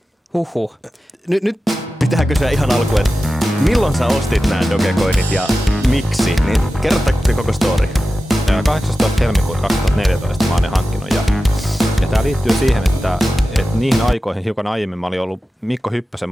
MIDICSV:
0, 0, Header, 1, 3, 480
1, 0, Start_track
1, 0, Tempo, 350058
1, 1315, Time_signature, 4, 2, 24, 8
1, 19371, End_track
2, 0, Start_track
2, 0, Title_t, "Picked electric bass"
2, 0, Program_c, 0, 34
2, 3238, Note_on_c, 0, 32, 83
2, 3448, Note_off_c, 0, 32, 0
2, 3479, Note_on_c, 0, 32, 85
2, 3689, Note_off_c, 0, 32, 0
2, 3725, Note_on_c, 0, 32, 88
2, 3932, Note_off_c, 0, 32, 0
2, 3966, Note_on_c, 0, 32, 85
2, 4172, Note_off_c, 0, 32, 0
2, 4200, Note_on_c, 0, 32, 73
2, 4409, Note_off_c, 0, 32, 0
2, 4439, Note_on_c, 0, 39, 83
2, 4649, Note_off_c, 0, 39, 0
2, 4690, Note_on_c, 0, 44, 89
2, 5107, Note_off_c, 0, 44, 0
2, 5145, Note_on_c, 0, 30, 94
2, 5361, Note_off_c, 0, 30, 0
2, 5406, Note_on_c, 0, 40, 95
2, 5613, Note_off_c, 0, 40, 0
2, 5643, Note_on_c, 0, 30, 84
2, 5851, Note_off_c, 0, 30, 0
2, 5886, Note_on_c, 0, 37, 86
2, 6086, Note_off_c, 0, 37, 0
2, 6094, Note_on_c, 0, 40, 77
2, 6526, Note_off_c, 0, 40, 0
2, 6590, Note_on_c, 0, 42, 82
2, 6804, Note_off_c, 0, 42, 0
2, 6828, Note_on_c, 0, 31, 84
2, 7043, Note_off_c, 0, 31, 0
2, 7058, Note_on_c, 0, 32, 96
2, 7357, Note_off_c, 0, 32, 0
2, 7555, Note_on_c, 0, 32, 90
2, 7702, Note_off_c, 0, 32, 0
2, 7776, Note_on_c, 0, 44, 87
2, 7929, Note_off_c, 0, 44, 0
2, 8026, Note_on_c, 0, 32, 79
2, 8176, Note_off_c, 0, 32, 0
2, 8275, Note_on_c, 0, 32, 73
2, 8422, Note_off_c, 0, 32, 0
2, 8518, Note_on_c, 0, 32, 90
2, 8665, Note_off_c, 0, 32, 0
2, 8749, Note_on_c, 0, 39, 89
2, 8990, Note_on_c, 0, 30, 99
2, 9011, Note_off_c, 0, 39, 0
2, 9139, Note_off_c, 0, 30, 0
2, 9248, Note_on_c, 0, 30, 94
2, 9391, Note_off_c, 0, 30, 0
2, 9477, Note_on_c, 0, 30, 84
2, 9624, Note_off_c, 0, 30, 0
2, 9703, Note_on_c, 0, 30, 86
2, 9854, Note_off_c, 0, 30, 0
2, 9945, Note_on_c, 0, 30, 83
2, 10096, Note_off_c, 0, 30, 0
2, 10204, Note_on_c, 0, 30, 71
2, 10348, Note_off_c, 0, 30, 0
2, 10442, Note_on_c, 0, 30, 94
2, 10734, Note_off_c, 0, 30, 0
2, 10915, Note_on_c, 0, 32, 102
2, 11209, Note_off_c, 0, 32, 0
2, 11398, Note_on_c, 0, 32, 91
2, 11545, Note_off_c, 0, 32, 0
2, 11629, Note_on_c, 0, 44, 90
2, 11779, Note_off_c, 0, 44, 0
2, 11873, Note_on_c, 0, 32, 73
2, 12021, Note_off_c, 0, 32, 0
2, 12102, Note_on_c, 0, 32, 79
2, 12253, Note_off_c, 0, 32, 0
2, 12346, Note_on_c, 0, 32, 87
2, 12497, Note_off_c, 0, 32, 0
2, 12584, Note_on_c, 0, 29, 83
2, 12735, Note_off_c, 0, 29, 0
2, 12829, Note_on_c, 0, 30, 89
2, 12978, Note_off_c, 0, 30, 0
2, 13077, Note_on_c, 0, 30, 91
2, 13224, Note_off_c, 0, 30, 0
2, 13330, Note_on_c, 0, 30, 87
2, 13473, Note_off_c, 0, 30, 0
2, 13543, Note_on_c, 0, 30, 85
2, 13694, Note_off_c, 0, 30, 0
2, 13787, Note_on_c, 0, 30, 87
2, 13937, Note_off_c, 0, 30, 0
2, 14042, Note_on_c, 0, 30, 83
2, 14187, Note_off_c, 0, 30, 0
2, 14264, Note_on_c, 0, 30, 85
2, 14562, Note_off_c, 0, 30, 0
2, 14751, Note_on_c, 0, 32, 93
2, 15047, Note_off_c, 0, 32, 0
2, 15234, Note_on_c, 0, 32, 95
2, 15382, Note_off_c, 0, 32, 0
2, 15467, Note_on_c, 0, 44, 94
2, 15617, Note_off_c, 0, 44, 0
2, 15716, Note_on_c, 0, 32, 84
2, 15863, Note_off_c, 0, 32, 0
2, 15962, Note_on_c, 0, 32, 76
2, 16107, Note_off_c, 0, 32, 0
2, 16210, Note_on_c, 0, 32, 83
2, 16353, Note_off_c, 0, 32, 0
2, 16425, Note_on_c, 0, 32, 83
2, 16666, Note_off_c, 0, 32, 0
2, 16666, Note_on_c, 0, 30, 91
2, 16816, Note_off_c, 0, 30, 0
2, 16911, Note_on_c, 0, 30, 80
2, 17059, Note_off_c, 0, 30, 0
2, 17152, Note_on_c, 0, 30, 92
2, 17300, Note_off_c, 0, 30, 0
2, 17395, Note_on_c, 0, 30, 87
2, 17542, Note_off_c, 0, 30, 0
2, 17635, Note_on_c, 0, 30, 73
2, 17782, Note_off_c, 0, 30, 0
2, 17885, Note_on_c, 0, 30, 84
2, 18028, Note_off_c, 0, 30, 0
2, 18121, Note_on_c, 0, 30, 85
2, 18412, Note_off_c, 0, 30, 0
2, 18593, Note_on_c, 0, 32, 95
2, 18887, Note_off_c, 0, 32, 0
2, 19096, Note_on_c, 0, 32, 91
2, 19236, Note_off_c, 0, 32, 0
2, 19308, Note_on_c, 0, 44, 85
2, 19371, Note_off_c, 0, 44, 0
2, 19371, End_track
3, 0, Start_track
3, 0, Title_t, "Drums"
3, 2289, Note_on_c, 9, 38, 65
3, 2426, Note_off_c, 9, 38, 0
3, 2754, Note_on_c, 9, 47, 86
3, 2892, Note_off_c, 9, 47, 0
3, 3000, Note_on_c, 9, 43, 90
3, 3137, Note_off_c, 9, 43, 0
3, 3228, Note_on_c, 9, 46, 75
3, 3233, Note_on_c, 9, 36, 107
3, 3365, Note_off_c, 9, 46, 0
3, 3370, Note_off_c, 9, 36, 0
3, 3474, Note_on_c, 9, 46, 55
3, 3611, Note_off_c, 9, 46, 0
3, 3704, Note_on_c, 9, 46, 75
3, 3712, Note_on_c, 9, 38, 108
3, 3841, Note_off_c, 9, 46, 0
3, 3849, Note_off_c, 9, 38, 0
3, 3950, Note_on_c, 9, 46, 57
3, 4070, Note_on_c, 9, 36, 80
3, 4088, Note_off_c, 9, 46, 0
3, 4186, Note_on_c, 9, 46, 84
3, 4191, Note_off_c, 9, 36, 0
3, 4191, Note_on_c, 9, 36, 95
3, 4323, Note_off_c, 9, 46, 0
3, 4328, Note_off_c, 9, 36, 0
3, 4429, Note_on_c, 9, 46, 61
3, 4566, Note_off_c, 9, 46, 0
3, 4677, Note_on_c, 9, 46, 75
3, 4685, Note_on_c, 9, 38, 102
3, 4814, Note_off_c, 9, 46, 0
3, 4822, Note_off_c, 9, 38, 0
3, 4912, Note_on_c, 9, 46, 56
3, 5027, Note_on_c, 9, 36, 84
3, 5049, Note_off_c, 9, 46, 0
3, 5142, Note_off_c, 9, 36, 0
3, 5142, Note_on_c, 9, 36, 100
3, 5143, Note_on_c, 9, 46, 68
3, 5279, Note_off_c, 9, 36, 0
3, 5280, Note_off_c, 9, 46, 0
3, 5373, Note_on_c, 9, 46, 54
3, 5510, Note_off_c, 9, 46, 0
3, 5616, Note_on_c, 9, 46, 63
3, 5624, Note_on_c, 9, 38, 102
3, 5753, Note_off_c, 9, 46, 0
3, 5761, Note_off_c, 9, 38, 0
3, 5851, Note_on_c, 9, 46, 55
3, 5970, Note_on_c, 9, 36, 92
3, 5988, Note_off_c, 9, 46, 0
3, 6086, Note_on_c, 9, 38, 66
3, 6091, Note_off_c, 9, 36, 0
3, 6091, Note_on_c, 9, 36, 93
3, 6223, Note_off_c, 9, 38, 0
3, 6228, Note_off_c, 9, 36, 0
3, 6317, Note_on_c, 9, 38, 58
3, 6454, Note_off_c, 9, 38, 0
3, 6569, Note_on_c, 9, 38, 82
3, 6706, Note_off_c, 9, 38, 0
3, 6816, Note_on_c, 9, 38, 90
3, 6953, Note_off_c, 9, 38, 0
3, 7027, Note_on_c, 9, 49, 108
3, 7050, Note_on_c, 9, 36, 102
3, 7164, Note_off_c, 9, 49, 0
3, 7187, Note_off_c, 9, 36, 0
3, 7523, Note_on_c, 9, 46, 56
3, 7531, Note_on_c, 9, 38, 105
3, 7660, Note_off_c, 9, 46, 0
3, 7669, Note_off_c, 9, 38, 0
3, 7776, Note_on_c, 9, 36, 86
3, 7913, Note_off_c, 9, 36, 0
3, 8001, Note_on_c, 9, 46, 64
3, 8017, Note_on_c, 9, 36, 108
3, 8138, Note_off_c, 9, 46, 0
3, 8154, Note_off_c, 9, 36, 0
3, 8482, Note_on_c, 9, 46, 52
3, 8490, Note_on_c, 9, 38, 102
3, 8619, Note_off_c, 9, 46, 0
3, 8627, Note_off_c, 9, 38, 0
3, 8743, Note_on_c, 9, 36, 86
3, 8880, Note_off_c, 9, 36, 0
3, 8980, Note_on_c, 9, 46, 54
3, 8985, Note_on_c, 9, 36, 115
3, 9117, Note_off_c, 9, 46, 0
3, 9122, Note_off_c, 9, 36, 0
3, 9462, Note_on_c, 9, 46, 49
3, 9470, Note_on_c, 9, 38, 103
3, 9599, Note_off_c, 9, 46, 0
3, 9607, Note_off_c, 9, 38, 0
3, 9706, Note_on_c, 9, 36, 87
3, 9843, Note_off_c, 9, 36, 0
3, 9935, Note_on_c, 9, 46, 55
3, 9945, Note_on_c, 9, 36, 109
3, 10072, Note_off_c, 9, 46, 0
3, 10082, Note_off_c, 9, 36, 0
3, 10432, Note_on_c, 9, 46, 55
3, 10441, Note_on_c, 9, 38, 106
3, 10569, Note_off_c, 9, 46, 0
3, 10578, Note_off_c, 9, 38, 0
3, 10669, Note_on_c, 9, 36, 85
3, 10806, Note_off_c, 9, 36, 0
3, 10906, Note_on_c, 9, 46, 53
3, 10910, Note_on_c, 9, 36, 109
3, 11043, Note_off_c, 9, 46, 0
3, 11047, Note_off_c, 9, 36, 0
3, 11382, Note_on_c, 9, 46, 51
3, 11390, Note_on_c, 9, 38, 93
3, 11519, Note_off_c, 9, 46, 0
3, 11527, Note_off_c, 9, 38, 0
3, 11627, Note_on_c, 9, 36, 91
3, 11764, Note_off_c, 9, 36, 0
3, 11869, Note_on_c, 9, 36, 105
3, 11870, Note_on_c, 9, 46, 64
3, 12006, Note_off_c, 9, 36, 0
3, 12007, Note_off_c, 9, 46, 0
3, 12331, Note_on_c, 9, 46, 57
3, 12339, Note_on_c, 9, 38, 101
3, 12468, Note_off_c, 9, 46, 0
3, 12476, Note_off_c, 9, 38, 0
3, 12587, Note_on_c, 9, 36, 82
3, 12724, Note_off_c, 9, 36, 0
3, 12816, Note_on_c, 9, 46, 59
3, 12825, Note_on_c, 9, 36, 97
3, 12953, Note_off_c, 9, 46, 0
3, 12962, Note_off_c, 9, 36, 0
3, 13292, Note_on_c, 9, 46, 51
3, 13300, Note_on_c, 9, 38, 104
3, 13429, Note_off_c, 9, 46, 0
3, 13437, Note_off_c, 9, 38, 0
3, 13541, Note_on_c, 9, 36, 80
3, 13678, Note_off_c, 9, 36, 0
3, 13763, Note_on_c, 9, 46, 54
3, 13782, Note_on_c, 9, 36, 105
3, 13900, Note_off_c, 9, 46, 0
3, 13919, Note_off_c, 9, 36, 0
3, 14258, Note_on_c, 9, 46, 46
3, 14267, Note_on_c, 9, 38, 101
3, 14396, Note_off_c, 9, 46, 0
3, 14404, Note_off_c, 9, 38, 0
3, 14506, Note_on_c, 9, 36, 86
3, 14643, Note_off_c, 9, 36, 0
3, 14747, Note_on_c, 9, 36, 104
3, 14752, Note_on_c, 9, 46, 48
3, 14885, Note_off_c, 9, 36, 0
3, 14889, Note_off_c, 9, 46, 0
3, 15227, Note_on_c, 9, 46, 51
3, 15235, Note_on_c, 9, 38, 98
3, 15364, Note_off_c, 9, 46, 0
3, 15372, Note_off_c, 9, 38, 0
3, 15466, Note_on_c, 9, 36, 89
3, 15603, Note_off_c, 9, 36, 0
3, 15700, Note_on_c, 9, 46, 60
3, 15705, Note_on_c, 9, 36, 116
3, 15837, Note_off_c, 9, 46, 0
3, 15842, Note_off_c, 9, 36, 0
3, 16177, Note_on_c, 9, 46, 60
3, 16185, Note_on_c, 9, 38, 111
3, 16314, Note_off_c, 9, 46, 0
3, 16323, Note_off_c, 9, 38, 0
3, 16426, Note_on_c, 9, 36, 89
3, 16563, Note_off_c, 9, 36, 0
3, 16659, Note_on_c, 9, 46, 61
3, 16667, Note_on_c, 9, 36, 101
3, 16796, Note_off_c, 9, 46, 0
3, 16804, Note_off_c, 9, 36, 0
3, 17124, Note_on_c, 9, 46, 54
3, 17133, Note_on_c, 9, 38, 105
3, 17262, Note_off_c, 9, 46, 0
3, 17270, Note_off_c, 9, 38, 0
3, 17392, Note_on_c, 9, 36, 90
3, 17529, Note_off_c, 9, 36, 0
3, 17632, Note_on_c, 9, 36, 109
3, 17636, Note_on_c, 9, 46, 56
3, 17769, Note_off_c, 9, 36, 0
3, 17773, Note_off_c, 9, 46, 0
3, 18104, Note_on_c, 9, 46, 52
3, 18112, Note_on_c, 9, 38, 103
3, 18241, Note_off_c, 9, 46, 0
3, 18250, Note_off_c, 9, 38, 0
3, 18355, Note_on_c, 9, 36, 85
3, 18492, Note_off_c, 9, 36, 0
3, 18593, Note_on_c, 9, 36, 112
3, 18595, Note_on_c, 9, 46, 47
3, 18730, Note_off_c, 9, 36, 0
3, 18732, Note_off_c, 9, 46, 0
3, 19075, Note_on_c, 9, 46, 52
3, 19083, Note_on_c, 9, 38, 115
3, 19212, Note_off_c, 9, 46, 0
3, 19220, Note_off_c, 9, 38, 0
3, 19311, Note_on_c, 9, 36, 87
3, 19371, Note_off_c, 9, 36, 0
3, 19371, End_track
0, 0, End_of_file